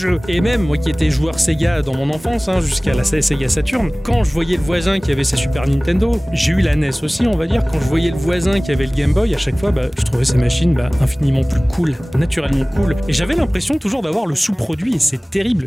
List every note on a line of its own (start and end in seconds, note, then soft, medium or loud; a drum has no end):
0.00 0.34 B2 medium
0.00 0.35 B3 medium
0.00 0.36 G4 medium
0.00 0.36 E5 medium
0.08 0.35 B1 loud
0.08 cross-stick medium
0.08 low conga medium
0.08 shaker medium
0.24 cross-stick medium
0.24 shaker medium
0.37 1.44 C2 loud
0.37 2.81 E3 medium
0.37 2.82 C4 medium
0.37 2.83 B4 medium
0.37 kick loud
0.37 cross-stick medium
0.37 low conga medium
0.37 shaker medium
0.42 0.47 D#5 medium
0.48 2.87 E5 medium
0.70 low bongo medium
0.70 shaker medium
0.86 cross-stick loud
0.86 shaker medium
1.01 kick medium
1.01 high bongo medium
1.01 shaker medium
1.32 low bongo medium
1.32 shaker medium
1.48 1.75 B1 medium
1.48 shaker medium
1.63 kick loud
1.63 low conga medium
1.63 shaker medium
1.94 cross-stick medium
1.94 shaker medium
2.09 low bongo medium
2.09 shaker medium
2.24 kick medium
2.24 cross-stick medium
2.24 high bongo medium
2.24 shaker medium
2.55 2.82 F1 loud
2.55 cross-stick medium
2.55 low conga medium
2.55 shaker medium
2.72 cross-stick medium
2.72 shaker medium
2.84 3.61 G1 loud
2.84 5.29 G3 medium
2.84 5.30 G4 medium
2.84 5.30 B4 medium
2.84 kick loud
2.84 cross-stick medium
2.84 low conga medium
2.84 shaker medium
2.89 5.31 D5 medium
3.17 low bongo medium
3.17 shaker medium
3.33 cross-stick loud
3.33 low bongo medium
3.33 shaker medium
3.48 kick medium
3.48 high bongo medium
3.48 shaker medium
3.79 4.06 D1 medium
3.79 low bongo medium
3.79 shaker soft
3.96 shaker medium
4.10 4.51 D1 loud
4.10 kick loud
4.10 high bongo medium
4.10 low conga medium
4.10 shaker medium
4.41 cross-stick medium
4.41 shaker medium
4.57 4.70 G1 medium
4.57 low bongo medium
4.57 shaker medium
4.72 kick medium
4.72 cross-stick medium
4.72 high bongo medium
4.72 shaker medium
5.03 5.30 B1 medium
5.03 cross-stick medium
5.03 low conga medium
5.03 shaker medium
5.19 cross-stick medium
5.19 shaker medium
5.32 6.39 C2 loud
5.32 7.45 C3 medium
5.32 7.46 C4 medium
5.32 7.47 B4 medium
5.32 kick loud
5.32 cross-stick loud
5.32 low conga medium
5.32 shaker medium
5.37 7.48 E5 medium
5.65 low bongo medium
5.65 shaker medium
5.81 cross-stick loud
5.81 shaker medium
5.96 kick medium
5.96 high bongo medium
5.96 shaker medium
6.27 low bongo medium
6.27 shaker medium
6.43 6.70 C2 medium
6.43 shaker medium
6.57 kick loud
6.57 low conga medium
6.57 shaker medium
6.89 cross-stick medium
6.89 shaker medium
7.05 low bongo medium
7.05 shaker medium
7.20 kick medium
7.20 cross-stick medium
7.20 high bongo medium
7.20 shaker medium
7.50 7.77 A1 loud
7.50 7.81 C3 medium
7.50 7.81 C4 medium
7.50 7.82 B4 medium
7.50 7.82 E5 medium
7.50 cross-stick medium
7.50 low conga medium
7.50 shaker medium
7.67 cross-stick medium
7.67 shaker medium
7.79 8.55 B1 loud
7.79 10.24 B2 medium
7.79 10.25 B3 medium
7.79 10.25 G4 medium
7.79 kick loud
7.79 cross-stick loud
7.79 low conga medium
7.79 shaker medium
7.84 10.26 E5 medium
8.13 low bongo medium
8.13 shaker medium
8.29 cross-stick loud
8.29 shaker medium
8.43 kick medium
8.43 high bongo medium
8.43 shaker medium
8.75 9.01 G1 medium
8.75 low bongo medium
8.75 shaker medium
8.91 shaker medium
9.05 9.46 G1 loud
9.05 kick loud
9.05 low conga medium
9.05 shaker medium
9.36 cross-stick medium
9.36 shaker medium
9.53 9.65 B1 medium
9.53 low bongo medium
9.53 shaker medium
9.67 kick medium
9.67 cross-stick medium
9.67 high bongo medium
9.67 shaker medium
9.98 10.25 B1 loud
9.98 cross-stick medium
9.98 low conga medium
9.98 shaker medium
10.14 cross-stick medium
10.14 shaker medium
10.27 11.34 C2 loud
10.27 12.71 C3 medium
10.27 12.72 C4 medium
10.27 12.73 B4 medium
10.27 kick loud
10.27 cross-stick loud
10.27 low conga medium
10.27 shaker medium
10.32 10.37 D5 medium
10.38 12.77 E5 medium
10.60 low bongo medium
10.60 shaker medium
10.76 cross-stick loud
10.76 shaker medium
10.91 kick medium
10.91 high bongo medium
10.91 shaker medium
11.22 low bongo medium
11.22 shaker soft
11.38 11.65 C2 medium
11.38 shaker medium
11.52 kick loud
11.52 low conga medium
11.52 shaker medium
11.83 cross-stick medium
11.83 shaker medium
12.00 low bongo medium
12.00 shaker medium
12.14 kick medium
12.14 cross-stick medium
12.14 high bongo medium
12.14 shaker medium
12.45 12.72 F1 medium
12.45 cross-stick medium
12.45 low conga medium
12.45 shaker medium
12.61 cross-stick medium
12.61 shaker medium
12.74 13.50 G1 loud
12.74 13.70 G3 medium
12.74 13.70 G4 medium
12.74 13.70 B4 medium
12.74 kick loud
12.74 cross-stick loud
12.74 low conga medium
12.74 shaker medium
12.79 13.70 D5 medium
13.07 low bongo medium
13.07 shaker medium
13.23 cross-stick loud
13.23 shaker medium
13.38 kick medium
13.38 high bongo medium
13.38 shaker medium